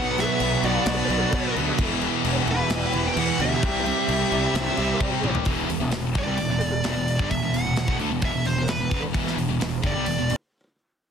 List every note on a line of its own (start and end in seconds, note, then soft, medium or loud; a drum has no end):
0.00 0.24 B1 medium
0.00 0.17 B2 loud
0.00 0.18 F#3 loud
0.00 0.20 B3 loud
0.00 3.60 B3 medium
0.00 3.60 E4 medium
0.00 0.15 B4 medium
0.00 1.77 B4 medium
0.00 1.78 D5 loud
0.00 0.21 F#5 loud
0.18 0.40 B2 medium
0.18 0.41 F#3 medium
0.18 0.42 B3 loud
0.18 0.61 B4 medium
0.18 0.65 E5 loud
0.18 snare soft
0.18 crash medium
0.40 0.55 B1 loud
0.40 0.63 B2 medium
0.40 0.64 F#3 medium
0.40 0.65 B3 medium
0.40 crash medium
0.63 0.77 B1 medium
0.63 0.85 B2 loud
0.63 0.86 F#3 loud
0.63 0.87 B3 loud
0.63 1.52 F#4 medium
0.63 1.53 D5 medium
0.63 crash medium
0.86 1.00 B1 loud
0.86 1.09 B2 medium
0.86 1.10 F#3 medium
0.86 1.10 B3 medium
0.86 snare loud
0.86 crash medium
1.08 1.23 B1 medium
1.08 1.31 B2 medium
1.08 1.32 F#3 medium
1.08 1.33 B3 medium
1.08 crash medium
1.33 1.47 B2 loud
1.33 1.55 B2 loud
1.33 1.55 F#3 loud
1.33 1.56 B3 loud
1.33 kick medium
1.33 crash medium
1.55 1.70 D2 medium
1.55 1.77 B2 medium
1.55 1.78 F#3 medium
1.55 1.78 B3 loud
1.55 crash medium
1.78 2.07 E1 loud
1.78 2.01 E2 loud
1.78 2.01 B2 loud
1.78 3.60 E3 medium
1.78 2.03 E3 loud
1.78 3.61 G4 medium
1.78 kick loud
1.78 crash medium
2.01 2.24 E2 loud
2.01 2.25 B2 medium
2.01 2.27 E3 loud
2.01 crash medium
2.25 2.39 E1 loud
2.25 2.47 E2 medium
2.25 2.47 B2 medium
2.25 2.49 E3 loud
2.25 crash medium
2.47 2.61 E1 medium
2.47 2.70 E2 loud
2.47 2.71 B2 loud
2.47 2.72 E3 loud
2.47 crash medium
2.51 3.04 E4 medium
2.51 3.09 B4 loud
2.70 2.84 E1 medium
2.70 2.94 E2 medium
2.70 2.94 B2 medium
2.70 2.95 E3 medium
2.70 snare loud
2.70 crash medium
2.93 3.08 E1 medium
2.93 3.16 E2 medium
2.93 3.16 B2 medium
2.93 3.17 E3 medium
2.93 crash medium
3.07 3.18 B4 medium
3.07 3.19 G5 loud
3.16 3.31 E2 loud
3.16 3.38 E2 loud
3.16 3.40 B2 loud
3.16 3.41 E3 loud
3.16 3.41 B4 medium
3.16 3.41 F#5 loud
3.16 crash loud
3.39 3.53 D2 medium
3.39 3.61 E2 loud
3.39 3.62 B2 medium
3.39 3.63 E3 loud
3.39 4.97 G4 medium
3.39 4.97 E5 loud
3.39 crash medium
3.62 3.91 C2 loud
3.62 3.85 C3 loud
3.62 5.45 C3 medium
3.62 3.85 G3 loud
3.62 5.45 G3 medium
3.62 3.86 C4 loud
3.62 5.46 D4 medium
3.62 5.45 E4 loud
3.62 kick loud
3.62 crash medium
3.86 4.07 C3 medium
3.86 4.08 G3 loud
3.86 4.09 C4 loud
3.86 crash medium
4.08 4.22 C2 medium
4.08 4.30 C3 medium
4.08 4.30 G3 medium
4.08 4.31 C4 medium
4.08 crash medium
4.31 4.46 C2 medium
4.31 4.52 C3 loud
4.31 4.54 G3 loud
4.31 4.54 C4 loud
4.31 crash medium
4.54 4.68 C2 loud
4.54 4.75 C3 medium
4.54 4.76 G3 medium
4.54 4.77 C4 medium
4.54 snare loud
4.54 crash medium
4.76 4.92 C2 medium
4.76 4.98 C3 medium
4.76 4.99 G3 medium
4.76 4.99 C4 medium
4.76 crash medium
4.99 5.21 C3 loud
4.99 5.14 C3 medium
4.99 5.21 G3 loud
4.99 5.22 C4 loud
4.99 kick medium
4.99 crash medium
5.22 5.37 A1 medium
5.22 5.44 C3 medium
5.22 5.45 G3 medium
5.22 5.45 C4 loud
5.22 high tom medium
5.35 floor tom medium
5.45 5.68 E1 medium
5.45 5.67 E2 loud
5.45 5.68 B2 loud
5.45 5.69 E3 loud
5.45 kick loud
5.45 open hi-hat medium
5.69 5.80 E1 medium
5.69 5.79 E2 medium
5.69 5.79 B2 medium
5.69 open hi-hat medium
5.80 5.91 E1 medium
5.80 5.90 E2 medium
5.80 5.90 B2 medium
5.91 6.13 E1 medium
5.91 6.10 E2 medium
5.91 6.10 B2 medium
5.91 snare loud
5.91 open hi-hat medium
6.15 6.26 G1 medium
6.15 6.26 G2 medium
6.15 6.26 D3 loud
6.15 7.30 D5 medium
6.15 kick medium
6.15 open hi-hat soft
6.26 6.37 C2 medium
6.26 6.38 C3 medium
6.26 6.38 G3 medium
6.38 6.49 E1 medium
6.38 6.49 E2 soft
6.38 6.50 B2 medium
6.38 open hi-hat medium
6.50 6.60 E1 medium
6.50 6.60 E2 medium
6.50 6.61 B2 medium
6.61 6.82 E1 medium
6.61 6.80 E2 medium
6.61 6.80 B2 medium
6.61 open hi-hat medium
6.84 6.94 E1 medium
6.84 6.94 E2 medium
6.84 6.94 B2 medium
6.84 snare loud
6.84 open hi-hat medium
6.95 7.17 E1 medium
6.95 7.14 E2 medium
6.95 7.14 B2 medium
7.08 open hi-hat medium
7.19 7.30 G1 medium
7.19 7.30 G2 medium
7.19 7.30 D3 loud
7.19 kick loud
7.31 7.41 E1 medium
7.31 7.42 E2 medium
7.31 7.43 B2 medium
7.31 7.54 E5 loud
7.31 kick medium
7.31 open hi-hat medium
7.41 7.52 E1 medium
7.41 7.53 E2 medium
7.41 7.53 B2 medium
7.53 7.64 E1 medium
7.53 7.65 E2 medium
7.53 7.65 B2 medium
7.53 7.96 F#5 medium
7.53 open hi-hat medium
7.65 7.75 E1 medium
7.65 7.76 E2 medium
7.65 7.76 B2 medium
7.76 7.87 E1 medium
7.76 7.87 E2 medium
7.76 7.87 B2 medium
7.76 snare loud
7.76 open hi-hat medium
7.88 7.98 E1 medium
7.88 7.99 E2 medium
7.88 7.99 B2 loud
7.88 kick loud
7.99 8.09 D2 medium
7.99 8.11 D3 loud
7.99 8.11 A3 loud
7.99 open hi-hat soft
8.10 8.21 E1 medium
8.10 8.23 E2 medium
8.10 8.23 B2 medium
8.22 8.32 E1 medium
8.22 8.33 E2 medium
8.22 8.34 B2 medium
8.22 8.45 E5 medium
8.22 kick loud
8.22 open hi-hat medium
8.33 8.44 E1 medium
8.33 8.46 E2 medium
8.33 8.46 B2 medium
8.44 8.55 E1 medium
8.44 8.57 E2 medium
8.44 8.57 B2 medium
8.44 8.69 C5 medium
8.44 open hi-hat medium
8.56 8.67 E1 medium
8.56 8.68 E2 medium
8.56 8.68 B2 medium
8.67 8.78 E1 medium
8.67 8.80 E2 medium
8.67 8.80 B2 medium
8.67 9.01 B4 medium
8.67 snare loud
8.67 open hi-hat medium
8.79 8.90 E1 medium
8.79 8.92 E2 medium
8.79 8.92 B2 medium
8.91 9.02 F#1 medium
8.91 9.02 F#2 medium
8.91 9.03 C#3 loud
8.91 kick medium
8.91 open hi-hat medium
9.03 9.13 E1 medium
9.03 9.12 E2 medium
9.03 9.13 B2 medium
9.13 9.36 E1 medium
9.13 9.35 E2 medium
9.13 9.36 B2 loud
9.13 9.37 E3 loud
9.13 kick medium
9.13 open hi-hat medium
9.27 snare soft
9.37 9.48 E1 medium
9.37 9.48 E2 medium
9.37 9.48 B2 medium
9.37 open hi-hat medium
9.49 9.59 E1 medium
9.49 9.59 E2 medium
9.49 9.59 B2 medium
9.60 9.82 E1 medium
9.60 9.79 E2 medium
9.60 9.79 B2 medium
9.60 snare loud
9.60 open hi-hat medium
9.82 9.94 G1 medium
9.82 9.94 G2 medium
9.82 9.94 D3 loud
9.82 kick medium
9.82 open hi-hat soft
9.87 10.36 D5 medium
9.95 10.06 C2 medium
9.95 10.06 C3 medium
9.95 10.06 G3 loud
10.06 10.17 E1 medium
10.06 10.17 E2 medium
10.06 10.17 B2 medium
10.06 open hi-hat medium
10.18 10.29 E1 medium
10.18 10.29 E2 medium
10.18 10.30 B2 medium
10.30 10.36 E1 medium
10.30 10.36 E2 medium
10.30 10.36 B2 medium
10.30 open hi-hat medium